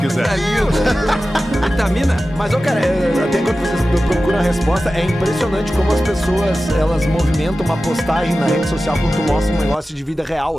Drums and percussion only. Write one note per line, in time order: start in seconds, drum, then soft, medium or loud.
0.10 open hi-hat soft
0.10 shaker soft
0.25 kick loud
0.25 cross-stick medium
0.25 open hi-hat medium
0.25 shaker soft
0.42 shaker soft
0.57 claves medium
0.57 shaker medium
0.75 open hi-hat soft
0.75 shaker soft
0.89 kick loud
0.89 open hi-hat medium
0.89 shaker soft
1.06 open hi-hat soft
1.06 darbuka ka medium
1.06 darbuka tek medium
1.06 shaker soft
1.22 shaker medium
1.38 open hi-hat soft
1.38 darbuka tek medium
1.38 shaker soft
1.54 kick loud
1.54 open hi-hat medium
1.54 claves medium
1.54 shaker soft
1.71 shaker soft
1.86 shaker medium
2.03 open hi-hat soft
2.03 darbuka ka soft
2.03 shaker soft
2.18 kick loud
2.18 open hi-hat medium
2.18 shaker soft
2.36 shaker soft
2.50 darbuka dum medium
2.50 claves medium
2.50 shaker medium
2.68 open hi-hat soft
2.68 shaker soft
2.82 kick loud
2.82 cross-stick medium
2.82 open hi-hat medium
2.82 shaker soft
3.00 shaker soft
3.15 shaker medium
3.32 open hi-hat soft
3.32 shaker soft
3.47 kick loud
3.47 open hi-hat soft
3.47 claves medium
3.47 shaker soft
3.65 open hi-hat soft
3.65 shaker soft
3.79 darbuka ka soft
3.79 darbuka tek medium
3.79 darbuka dum medium
3.79 shaker medium
3.97 open hi-hat soft
3.97 shaker soft
4.12 kick loud
4.12 open hi-hat soft
4.12 claves medium
4.12 shaker soft
4.29 shaker soft
4.44 darbuka tek medium
4.44 shaker medium
4.61 open hi-hat soft
4.61 shaker soft
4.76 kick loud
4.76 open hi-hat medium
4.76 shaker soft
4.94 shaker soft
5.08 darbuka tek soft
5.08 darbuka dum loud
5.08 claves medium
5.08 shaker medium
5.26 open hi-hat soft
5.26 shaker soft
5.41 kick loud
5.41 cross-stick medium
5.41 open hi-hat soft
5.41 shaker soft
5.58 shaker soft
5.73 shaker medium
5.90 open hi-hat soft
5.90 shaker soft
6.05 kick loud
6.05 open hi-hat medium
6.05 claves medium
6.05 shaker soft
6.22 open hi-hat soft
6.22 darbuka ka medium
6.22 darbuka tek medium
6.22 shaker soft
6.37 shaker medium
6.55 open hi-hat soft
6.55 darbuka tek medium
6.55 shaker soft
6.70 kick loud
6.70 open hi-hat medium
6.70 shaker soft
6.87 shaker soft
7.02 claves medium
7.02 shaker medium
7.19 open hi-hat soft
7.19 darbuka ka soft
7.19 shaker soft
7.34 kick loud
7.34 open hi-hat medium
7.34 shaker soft
7.51 shaker soft
7.66 darbuka dum medium
7.66 shaker medium
7.84 open hi-hat soft
7.84 shaker soft
7.99 kick loud
7.99 cross-stick medium
7.99 open hi-hat medium
7.99 claves medium
7.99 shaker soft
8.16 shaker soft
8.31 shaker medium
8.48 open hi-hat soft
8.48 shaker soft
8.63 kick loud
8.63 open hi-hat medium
8.63 shaker soft
8.81 open hi-hat soft
8.81 shaker soft
8.95 darbuka ka medium
8.95 darbuka tek medium
8.95 darbuka dum medium
8.95 claves medium
8.95 shaker medium
9.13 open hi-hat soft
9.13 shaker soft
9.28 kick loud
9.28 open hi-hat medium
9.28 shaker soft
9.45 shaker soft
9.60 darbuka tek medium
9.60 shaker medium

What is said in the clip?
quiser. lindo. Vitamina? Mas, ô, cara, é, até enquanto vocês procuram a resposta, é impressionante como as pessoas, elas movimentam uma postagem na rede social quando tu mostra um negócio de vida real,